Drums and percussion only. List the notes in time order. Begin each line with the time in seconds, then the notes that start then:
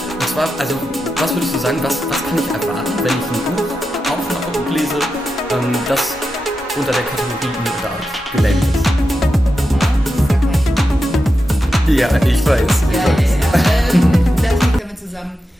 0.10 clap, closed hi-hat, shaker
0.21 clap, closed hi-hat, shaker
0.34 shaker
0.46 open hi-hat, shaker
0.58 closed hi-hat, shaker
0.70 closed hi-hat, shaker
0.82 shaker
0.94 open hi-hat, shaker
1.06 closed hi-hat, shaker
1.18 clap, closed hi-hat, shaker
1.30 shaker
1.41 open hi-hat, shaker
1.53 closed hi-hat, shaker
1.66 closed hi-hat, shaker
1.78 closed hi-hat, shaker
1.90 cross-stick, open hi-hat, shaker
2.02 closed hi-hat, shaker
2.14 clap, closed hi-hat, shaker
2.26 shaker
2.37 cross-stick, open hi-hat, shaker
2.50 closed hi-hat, shaker
2.62 closed hi-hat, shaker
2.73 shaker
2.86 open hi-hat, shaker
2.98 closed hi-hat, shaker
3.10 clap, closed hi-hat, shaker
3.22 shaker
3.34 open hi-hat, shaker
3.46 closed hi-hat, shaker
3.58 closed hi-hat, shaker
3.70 closed hi-hat, shaker
3.81 cross-stick, open hi-hat, shaker
3.94 clap, closed hi-hat, shaker
4.06 clap, closed hi-hat, shaker
4.18 shaker
4.30 cross-stick, open hi-hat, shaker
4.42 closed hi-hat, shaker
4.54 closed hi-hat, shaker
4.66 shaker
4.78 open hi-hat, shaker
4.90 closed hi-hat, shaker
5.02 clap, closed hi-hat, shaker
5.14 shaker
5.26 open hi-hat, shaker
5.38 closed hi-hat, shaker
5.50 closed hi-hat, shaker
5.62 closed hi-hat, shaker
5.74 cross-stick, open hi-hat, shaker
5.86 closed hi-hat, shaker
5.98 clap, closed hi-hat, shaker
6.11 shaker
6.22 cross-stick, open hi-hat, shaker
6.34 closed hi-hat, shaker
6.46 closed hi-hat, shaker
6.58 closed hi-hat, shaker
6.70 open hi-hat, shaker
6.82 closed hi-hat, shaker
6.94 clap, closed hi-hat, shaker
7.06 cross-stick, shaker
7.17 open hi-hat, shaker
7.30 closed hi-hat, shaker
7.42 closed hi-hat, shaker
7.54 closed hi-hat, shaker
7.66 cross-stick, open hi-hat, shaker
7.78 clap, closed hi-hat, shaker
8.02 snare
8.14 snare
8.26 snare
8.38 kick, closed hi-hat, crash, shaker
8.50 closed hi-hat, high conga, shaker
8.62 kick, open hi-hat, shaker
8.74 closed hi-hat, shaker
8.85 kick, clap, closed hi-hat, shaker
8.98 closed hi-hat, high conga, shaker
9.09 open hi-hat, shaker
9.22 closed hi-hat, mid tom, high bongo, shaker
9.34 kick, closed hi-hat, high conga, shaker
9.46 closed hi-hat, mid tom, high bongo, shaker
9.58 cross-stick, open hi-hat, shaker
9.70 closed hi-hat, high conga, shaker
9.82 kick, clap, closed hi-hat, high bongo, shaker
9.94 closed hi-hat, shaker
10.06 cross-stick, open hi-hat, high conga, shaker
10.18 closed hi-hat, mid tom, shaker
10.29 kick, closed hi-hat, shaker
10.42 closed hi-hat, high conga, shaker
10.54 kick, open hi-hat, shaker
10.66 closed hi-hat, shaker
10.77 kick, clap, closed hi-hat, shaker
10.90 closed hi-hat, high conga, shaker
11.02 open hi-hat, shaker
11.14 closed hi-hat, mid tom, high bongo, shaker
11.26 kick, closed hi-hat, high conga, shaker
11.38 closed hi-hat, shaker
11.49 kick, cross-stick, open hi-hat, shaker
11.62 clap, closed hi-hat, high conga, shaker
11.74 kick, clap, closed hi-hat, shaker
11.86 closed hi-hat, shaker
11.98 cross-stick, open hi-hat, high conga, shaker
12.10 closed hi-hat, high bongo, shaker
12.22 kick, closed hi-hat, shaker
12.34 closed hi-hat, high conga, shaker
12.46 kick, open hi-hat, shaker
12.58 closed hi-hat, shaker
12.70 kick, clap, closed hi-hat, shaker
12.82 closed hi-hat, high conga, shaker
12.94 open hi-hat, shaker
13.06 closed hi-hat, mid tom, high bongo, shaker
13.18 kick, closed hi-hat, high conga, shaker
13.30 closed hi-hat, mid tom, high bongo, shaker
13.42 cross-stick, open hi-hat, shaker
13.54 closed hi-hat, high conga, shaker
13.66 kick, clap, closed hi-hat, high bongo, shaker
13.78 closed hi-hat, shaker
13.90 cross-stick, open hi-hat, high conga, shaker
14.02 closed hi-hat, mid tom, shaker
14.14 kick, closed hi-hat, shaker
14.26 closed hi-hat, high conga, shaker
14.37 kick, open hi-hat, shaker
14.50 closed hi-hat, shaker
14.62 kick, clap, closed hi-hat, shaker
14.74 cross-stick, closed hi-hat, high conga, shaker